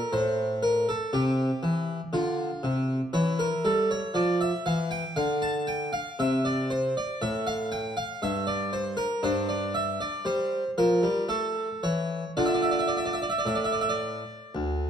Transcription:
0.00 0.12 A#4 medium
0.13 0.85 A2 medium
0.13 0.63 C5 medium
0.63 0.87 A#4 medium
0.89 1.13 A4 medium
1.13 1.49 C3 medium
1.13 1.99 G4 medium
1.63 1.99 E3 medium
2.13 2.49 D3 medium
2.13 2.63 F4 medium
2.63 2.99 C3 medium
3.13 3.49 E3 medium
3.13 5.12 E4 soft
3.13 3.39 C#5 loud
3.39 3.64 A#4 medium
3.65 4.01 G3 medium
3.65 3.90 A4 medium
3.91 4.15 C#5 medium
4.14 4.51 F3 medium
4.14 4.40 D5 loud
4.41 4.66 E5 medium
4.66 5.02 E3 medium
4.66 4.91 F5 medium
4.91 5.16 G5 loud
5.16 5.90 D3 medium
5.16 5.41 F5 loud
5.42 5.67 A5 loud
5.67 5.92 G5 loud
5.93 6.18 F5 medium
6.19 6.92 C3 medium
6.19 6.44 E5 loud
6.45 6.70 D5 medium
6.70 6.95 C5 medium
6.97 7.21 D5 medium
7.22 7.94 A2 medium
7.22 7.46 E5 loud
7.47 7.71 F5 loud
7.72 7.96 G5 loud
7.97 8.22 F5 loud
8.22 8.95 G2 medium
8.22 8.47 E5 loud
8.47 8.72 D5 loud
8.73 8.98 C5 medium
8.97 9.23 A#4 loud
9.23 9.97 G2 medium
9.23 10.22 D4 medium
9.23 9.49 C5 loud
9.49 9.75 D5 medium
9.74 10.00 E5 loud
10.01 10.26 D5 loud
10.25 10.62 G3 medium
10.25 10.69 C5 medium
10.78 11.02 F3 medium
10.78 11.22 A#4 medium
11.03 11.28 G3 medium
11.29 11.67 A3 medium
11.29 11.83 A4 medium
11.83 12.22 E3 medium
11.83 12.30 C#5 medium
12.37 13.13 D3 medium
12.37 13.24 D4 soft
12.37 13.24 F4 medium
12.37 12.46 D5 medium
12.46 12.54 E5 medium
12.54 12.63 D5 medium
12.62 12.71 E5 medium
12.71 12.80 D5 medium
12.79 12.88 E5 medium
12.88 12.96 D5 medium
12.97 13.05 E5 medium
13.05 13.14 D5 medium
13.13 13.22 E5 medium
13.22 13.31 D5 medium
13.30 13.39 E5 medium
13.38 13.47 D5 medium
13.46 14.22 A2 medium
13.46 13.55 E5 medium
13.55 13.64 D5 medium
13.64 13.73 E5 medium
13.72 13.81 D5 medium
13.81 13.90 E5 medium
13.89 14.54 D5 medium
14.55 14.89 D2 medium

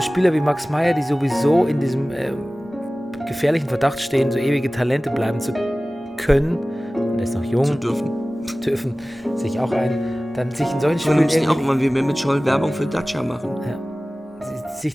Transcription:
0.00 1.27 C3 medium
0.00 0.81 F#3 soft
0.00 1.27 D#4 soft
0.00 1.27 F#4 medium
0.00 1.32 A#4 soft
0.00 1.32 D#5 medium
0.00 0.87 G#5 medium
0.84 1.32 F#5 medium
1.30 4.11 A#2 medium
1.30 3.15 C#5 medium
1.30 3.15 A#5 medium
1.78 3.63 F3 soft
2.25 4.11 G#3 soft
2.73 4.11 C#4 soft
3.20 3.64 F5 medium
3.68 4.12 C#5 medium
4.14 6.92 A#2 medium
4.14 5.53 F4 soft
4.14 5.53 G#4 soft
4.14 5.05 C#5 medium
5.07 5.57 F5 medium
5.11 6.01 G#3 soft
5.11 6.01 A#3 soft
5.11 6.02 C#4 soft
5.55 6.91 G#4 medium
5.55 6.99 D#5 medium
6.51 7.39 G#3 soft
6.51 7.39 A#3 soft
6.51 7.39 C#4 soft
6.95 9.66 A#2 medium
6.95 9.20 F4 soft
6.95 9.21 G#4 soft
6.95 9.20 C#5 medium
7.87 8.76 G#3 soft
7.87 8.76 A#3 soft
7.87 8.76 C#4 soft
9.24 9.69 G#3 soft
9.24 9.69 A#3 soft
9.24 9.69 C#4 soft
9.71 12.44 A#2 medium
9.71 11.04 F#4 medium
9.71 10.65 C#5 medium
10.60 11.51 F#3 soft
10.60 11.51 C#4 soft
10.60 11.52 D#4 soft
10.60 11.08 F5 medium
11.07 12.43 F#4 medium
11.07 12.51 D#5 medium
12.00 12.46 F#3 soft
12.00 12.46 C#4 soft
12.00 12.46 D#4 soft
12.46 14.81 G#2 medium
12.46 14.81 F#4 soft
12.46 14.81 C#5 medium
13.43 14.37 F#3 soft
13.43 14.37 G#3 soft
13.43 14.38 C#4 soft
14.41 14.63 D#5 medium
14.65 14.81 F5 medium

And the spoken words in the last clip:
Spieler wie Max Meyer, die sowieso in diesem ähm, gefährlichen Verdacht stehen, so ewige Talente bleiben zu können, man ist noch jung, Zu dürfen. dürfen sich auch ein, dann sich in solchen Aber wir Spielen müssen ja auch irgendwie, immer wieder mit Scholl Werbung für Dacia machen. sie- sich